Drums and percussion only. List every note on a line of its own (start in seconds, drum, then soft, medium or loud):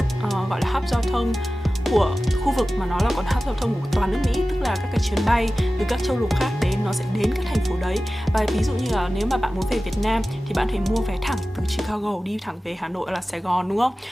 0.10 closed hi-hat loud
0.31 closed hi-hat medium
0.62 kick loud
0.62 closed hi-hat medium
0.93 kick loud
0.93 closed hi-hat medium
1.03 closed hi-hat medium
1.34 closed hi-hat medium
1.45 closed hi-hat medium
1.65 kick loud
1.75 closed hi-hat medium
1.86 snare loud
1.96 kick loud
2.17 closed hi-hat soft
2.24 kick loud
2.24 closed hi-hat medium
2.31 closed hi-hat medium
2.59 closed hi-hat medium
2.69 closed hi-hat medium
3.00 kick loud
3.00 closed hi-hat medium
3.10 snare loud
3.31 kick loud
3.31 cross-stick loud
3.31 closed hi-hat medium
3.41 closed hi-hat medium
3.62 closed hi-hat medium
3.93 kick loud
3.93 closed hi-hat medium
4.24 kick loud
4.24 closed hi-hat medium
4.34 closed hi-hat medium
4.65 cross-stick medium
4.65 closed hi-hat medium
4.76 closed hi-hat medium
4.96 kick loud
5.06 closed hi-hat loud
5.17 snare loud
5.27 kick loud
5.27 cross-stick loud
5.48 closed hi-hat medium
5.58 kick loud
5.58 closed hi-hat medium
5.90 closed hi-hat medium
6.00 closed hi-hat medium
6.31 kick loud
6.31 closed hi-hat medium
6.41 snare loud
6.62 kick loud
6.62 cross-stick medium
6.62 closed hi-hat medium
6.72 closed hi-hat medium
6.93 closed hi-hat medium
7.24 kick loud
7.24 closed hi-hat medium
7.55 kick loud
7.55 closed hi-hat medium
7.65 closed hi-hat medium
7.96 closed hi-hat medium
8.07 closed hi-hat medium
8.27 kick loud
8.37 closed hi-hat loud
8.48 snare loud
8.58 kick loud
8.79 closed hi-hat soft
8.86 closed hi-hat medium
8.89 closed hi-hat medium
8.93 closed hi-hat medium
9.21 closed hi-hat medium
9.31 closed hi-hat medium
9.62 closed hi-hat medium
9.72 snare loud
9.93 closed hi-hat medium
10.03 closed hi-hat medium
10.24 closed hi-hat medium
10.55 closed hi-hat medium
10.86 closed hi-hat medium
10.96 closed hi-hat medium
11.27 closed hi-hat medium
11.32 closed hi-hat medium
11.38 closed hi-hat soft
11.43 closed hi-hat soft
11.69 closed hi-hat medium
11.79 snare loud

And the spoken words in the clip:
uh, gọi là hấp giao thông của khu vực mà nó là còn hấp giao thông của toàn nước Mỹ tức là các cái chuyến bay từ các châu lục khác đến nó sẽ đến các thành phố đấy. Và ví dụ như là nếu mà bạn muốn về Việt Nam thì bạn thể mua vé thẳng từ Chicago đi thẳng về Hà Nội là Sài Gòn đúng không?